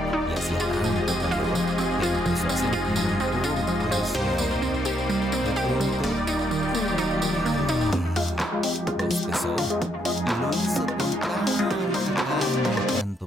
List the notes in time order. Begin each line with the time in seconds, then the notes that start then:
Already playing: D#1 D#3 G3 A#3 D#4 F4 G4 D5
0.13 D#4
0.36 F1 F3 G#3 C4 D#4 F4 G#4 D#5, tambourine
0.49 tambourine
0.60 F4, tambourine
0.73 tambourine
0.84 F3, tambourine
0.96 tambourine
1.08 C4, tambourine
1.20 tambourine
1.31 F4, tambourine
1.44 tambourine
1.55 F3, tambourine
1.67 tambourine
1.78 C4, tambourine
1.91 tambourine
2.02 F4, tambourine
2.14 tambourine
2.26 F1 F3, tambourine
2.38 tambourine
2.49 C4, tambourine
2.62 tambourine
2.73 F4, tambourine
2.85 tambourine
2.96 F3, tambourine
3.09 tambourine
3.20 C4, tambourine
3.32 tambourine
3.44 F4, tambourine
3.56 tambourine
3.67 F3, tambourine
3.80 tambourine
3.91 C4, tambourine
4.03 tambourine
4.15 C2 C3 G3 A#3 D#4 G4 C5 D5
4.27 tambourine
4.38 G3, tambourine
4.51 tambourine
4.62 C4, tambourine
4.74 tambourine
4.85 G4, tambourine
4.98 tambourine
5.09 G3, tambourine
5.21 tambourine
5.32 C4, tambourine
5.45 tambourine
5.56 G4, tambourine
5.69 tambourine
5.80 G3, tambourine
5.92 tambourine
6.04 D#1 D#3 G3 A#3 D#4 F4 G4 D5, tambourine
6.15 tambourine
6.27 D#4, tambourine
6.39 tambourine
6.51 D#3, tambourine
6.63 tambourine
6.74 A#3, tambourine
6.88 tambourine
6.98 D#4, tambourine
7.11 tambourine
7.22 D#3, tambourine
7.34 tambourine
7.45 A#3, tambourine
7.58 tambourine
7.69 D#4, tambourine
7.81 tambourine
7.92 F2 F3 G#3 C4 D#4 G4, kick, closed hi-hat, riser
8.16 G#3 F4 D#5, open hi-hat
8.28 closed hi-hat
8.39 F3, kick, clap, closed hi-hat
8.52 G#3 F4 D#5
8.63 C4, open hi-hat
8.76 closed hi-hat
8.87 G#3 F4 D#5, kick, closed hi-hat
8.99 cross-stick, closed hi-hat
9.11 F3, open hi-hat
9.23 closed hi-hat
9.34 G#3 C4 F4 D#5, kick, clap, closed hi-hat
9.58 F4, open hi-hat
9.70 G#3 F4 D#5, closed hi-hat
9.82 F3 G#4, kick, closed hi-hat
10.05 G#3 C4 F4 D#5, open hi-hat
10.17 closed hi-hat
10.28 F4, kick, clap, closed hi-hat
10.41 G#3 F4 D#5
10.52 F3, open hi-hat
10.65 closed hi-hat
10.76 G#3 C4 F4 D#5, kick, closed hi-hat
10.88 cross-stick, closed hi-hat
11.00 F4, kick, open hi-hat
11.12 closed hi-hat
11.23 F3 G#3 F4 D#5, kick, clap, closed hi-hat
11.35 clap
11.47 C4, open hi-hat
11.59 G#3 F4 D#5, closed hi-hat
11.70 C2 C3 A#3 G4 D5, kick, closed hi-hat
11.94 G3 A#3 D#4 C5, open hi-hat
12.06 closed hi-hat
12.17 C4, kick, clap, closed hi-hat
12.30 A#3 D#4 C5
12.41 G4, open hi-hat
12.54 closed hi-hat
12.65 G3 A#3 D#4 C5, kick, closed hi-hat
12.77 cross-stick, closed hi-hat
12.89 C4, open hi-hat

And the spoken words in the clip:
y hacía tanto calor que empezó a sentir un poco de sueño. De pronto, bostezó y lo hizo con tanta calma y tanto